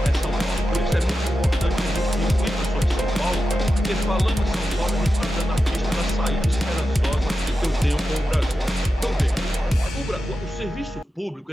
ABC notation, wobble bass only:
X:1
M:4/4
L:1/8
Q:1/4=174
K:Fm
V:1 name="Wobble bass" clef=bass
F,,,3 F,,,2 C,,3 | F,,,3 F,,,4- F,,,- | F,,,3 F,,,4- F,,, | F,,,3 F,,,4- F,,,- |
F,,,3 F,,,2 C,,3 | F,,,3 F,,,4- F,,,- | F,,,3 F,,,3 E,,,2 | F,,, z6 z |]